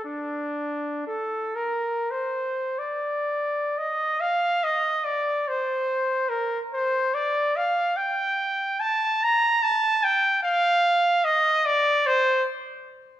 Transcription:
0.05 1.04 D4 soft
1.07 1.56 A4 medium
1.55 2.12 A#4 medium
2.10 2.80 C5 soft
2.78 3.79 D5 medium
3.78 4.22 D#5 medium
4.20 4.65 F5 medium
4.63 5.06 D#5 medium
5.04 5.49 D5 medium
5.48 6.30 C5 medium
6.29 6.61 A#4 medium
6.73 7.16 C5 medium
7.14 7.58 D5 medium
7.56 7.98 F5 medium
7.96 8.81 G5 medium
8.80 9.25 A5 medium
9.23 9.64 A#5 medium
9.63 10.05 A5 medium
10.03 10.42 G5 medium
10.43 11.26 F5 medium
11.24 11.67 D#5 medium
11.65 12.08 D5 medium
12.06 12.46 C5 medium

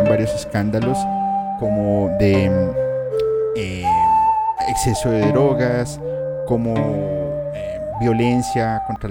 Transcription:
0.00 1.58 D3 medium
0.00 1.02 A3 soft
0.00 1.22 D4 soft
0.00 1.41 D#4 soft
0.00 0.40 D5 loud
0.06 1.61 A4 soft
0.82 3.08 G3 soft
0.87 1.58 G5 medium
1.62 2.02 D#5 medium
2.01 2.38 D5 medium
2.34 4.53 C3 medium
2.34 2.73 C5 medium
2.74 3.07 C5 medium
3.11 3.61 A4 medium
3.84 4.51 A5 loud
4.57 4.89 G5 medium
4.92 5.29 D#5 medium
4.92 4.97 G5 medium
5.22 6.75 D3 soft
5.28 5.73 D5 medium
6.00 6.11 B4 medium
6.11 6.55 C5 medium
6.76 8.96 D3 soft
6.76 7.57 D5 medium
7.56 7.95 D#5 medium
7.94 8.00 A5 medium
7.99 8.22 G5 medium
8.23 8.31 A5 soft
8.30 8.96 G5 medium

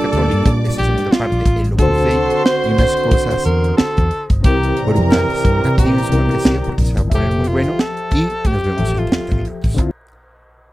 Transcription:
0.00 1.41 A#2 medium
0.00 1.41 G3 medium
0.00 1.73 G3 medium
0.00 1.77 A#3 medium
0.00 1.41 D4 medium
0.00 1.74 D4 medium
0.00 1.76 F4 medium
0.00 1.42 D5 loud
0.00 1.41 D6 loud
0.12 0.28 D2 medium
0.12 0.49 A4 medium
0.12 closed hi-hat medium
0.31 0.43 G2 medium
0.31 closed hi-hat medium
0.45 0.72 A#2 medium
0.45 kick loud
0.45 closed hi-hat medium
0.65 closed hi-hat medium
0.78 0.94 A#1 medium
0.78 1.13 G4 medium
0.78 closed hi-hat medium
0.98 closed hi-hat soft
1.12 1.64 F4 medium
1.12 snare loud
1.32 1.42 A#1 medium
1.32 closed hi-hat soft
1.45 1.79 A1 medium
1.45 kick medium
1.45 closed hi-hat medium
1.64 closed hi-hat soft
1.76 2.31 D2 loud
1.76 4.40 D3 medium
1.76 4.08 D3 medium
1.76 4.08 C4 medium
1.76 4.41 D4 medium
1.76 4.08 F#4 medium
1.76 2.41 A4 loud
1.76 4.07 C5 medium
1.76 4.08 C6 loud
1.76 kick loud
1.76 closed hi-hat medium
1.80 4.42 F#4 medium
1.80 4.43 C5 medium
1.98 closed hi-hat soft
2.11 closed hi-hat medium
2.30 closed hi-hat medium
2.45 2.76 C5 loud
2.45 snare loud
2.64 closed hi-hat soft
2.78 3.41 C5 loud
2.78 kick medium
2.78 closed hi-hat medium
2.97 closed hi-hat soft
3.11 kick medium
3.11 closed hi-hat medium
3.31 muted fingered electric bass stroke soft
3.31 closed hi-hat medium
3.44 3.72 E2 medium
3.44 3.76 A#4 medium
3.44 closed hi-hat medium
3.64 closed hi-hat soft
3.77 4.26 A4 medium
3.77 muted fingered electric bass stroke soft
3.77 snare loud
3.97 4.09 E2 medium
3.97 kick medium
3.97 closed hi-hat soft
4.11 closed hi-hat medium
4.30 4.41 G1 medium
4.30 kick medium
4.30 closed hi-hat soft
4.41 4.71 C2 loud
4.41 6.06 C3 medium
4.41 6.74 E3 medium
4.41 6.07 C4 medium
4.41 6.74 C4 medium
4.41 6.74 G4 medium
4.41 4.83 G4 medium
4.41 6.74 A#4 medium
4.41 6.74 A#5 loud
4.41 kick loud
4.41 closed hi-hat medium
4.46 6.09 E4 medium
4.46 6.10 A#4 medium
4.63 closed hi-hat medium
4.77 7.17 D5 medium
4.77 closed hi-hat medium
4.96 5.24 F2 medium
4.96 closed hi-hat soft
5.11 5.74 A#4 loud
5.11 snare loud
5.30 closed hi-hat soft
5.45 5.60 G2 medium
5.45 kick medium
5.45 closed hi-hat medium
5.64 5.78 C3 medium
5.64 closed hi-hat medium
5.78 6.04 A#2 medium
5.78 6.74 G4 medium
5.78 kick loud
5.78 closed hi-hat medium
5.98 closed hi-hat medium
6.09 6.27 C2 medium
6.09 7.10 C3 soft
6.09 7.11 C4 soft
6.09 7.11 E4 soft
6.09 7.12 A#4 medium
6.09 closed hi-hat medium
6.31 closed hi-hat soft
6.45 6.60 C2 medium
6.45 snare loud
6.64 closed hi-hat soft
6.78 6.93 A#1 medium
6.78 kick medium
6.78 open hi-hat medium
6.97 7.08 G1 medium
6.97 kick medium
6.97 closed hi-hat soft
7.08 7.64 F1 medium
7.08 8.73 F3 medium
7.08 9.50 C5 soft
7.08 8.74 E5 medium
7.08 kick loud
7.12 8.76 G4 medium
7.12 7.49 G4 medium
7.12 8.77 A4 medium
7.12 closed hi-hat medium
7.31 closed hi-hat soft
7.37 9.70 E5 soft
7.44 7.81 F4 medium
7.44 closed hi-hat medium
7.53 9.88 G5 soft
7.63 closed hi-hat soft
7.77 9.91 A4 medium
7.77 8.48 A4 loud
7.77 snare medium
7.97 closed hi-hat soft
8.11 kick medium
8.11 closed hi-hat medium
8.30 closed hi-hat soft
8.45 9.00 G4 medium
8.45 kick medium
8.45 closed hi-hat medium
8.64 closed hi-hat soft
8.76 9.05 A1 medium
8.76 9.78 F3 soft
8.76 9.79 G4 soft
8.76 9.79 A4 soft
8.76 9.78 E5 soft
8.76 closed hi-hat medium
8.97 9.46 F4 medium
8.97 closed hi-hat soft
9.12 muted fingered electric bass stroke soft
9.12 snare loud
9.31 9.43 A1 medium
9.31 kick medium
9.31 closed hi-hat soft
9.45 closed hi-hat medium
9.64 9.79 A1 medium
9.64 kick medium
9.64 closed hi-hat soft
9.74 9.91 D3 medium
9.74 9.91 C4 medium
9.74 kick medium
9.74 closed hi-hat medium
9.79 9.91 D2 loud
9.79 9.91 E4 medium
9.79 9.91 F4 medium

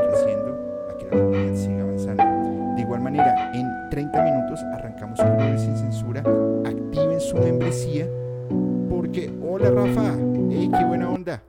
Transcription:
0.00 1.09 F#3 soft
0.00 1.10 C#4 soft
0.00 1.10 F#4 soft
0.00 1.12 B4 medium
0.00 0.13 D5 medium
0.13 1.12 C#5 medium
1.12 2.17 G2 medium
1.12 2.19 B4 medium
2.19 5.17 B3 soft
2.19 5.18 E4 soft
2.19 3.19 G5 medium
3.19 4.12 F#5 medium
4.14 4.20 F#5 medium
4.18 5.17 E5 medium
5.19 6.23 A2 soft
5.19 6.25 E5 medium
6.25 7.33 A3 soft
6.25 7.33 C#4 soft
6.25 7.33 E4 soft
6.25 6.95 C#5 medium
6.96 7.35 C#5 medium
7.35 8.45 B2 soft
7.35 9.23 B4 medium
8.50 9.57 F#3 soft
8.50 9.57 B3 soft
8.50 9.57 D4 soft
9.60 11.16 B2 medium
9.60 10.74 B4 medium
9.79 10.09 B3 soft
9.98 10.29 D4 soft
10.19 10.49 B3 soft
10.38 10.68 F#3 soft
10.57 11.10 D4 soft
10.73 11.16 F#5 medium
10.93 11.16 B3 soft
11.11 11.16 D4 soft

